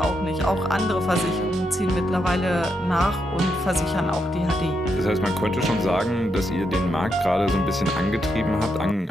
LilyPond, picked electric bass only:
\new Staff \with { instrumentName = "Picked electric bass" } { \clef bass \time 6/8 \key ges \major \tempo 4. = 54 ees,8 ges,,4 aes,,8 ges,,8 ges,,8 | ges,,8 ges,,8 des,4 ees,4~ | ees,8 ges,,4 aes,,8 ges,,8 ges,,8 | ges,,8 ges,,8 des,4 ees,4 | }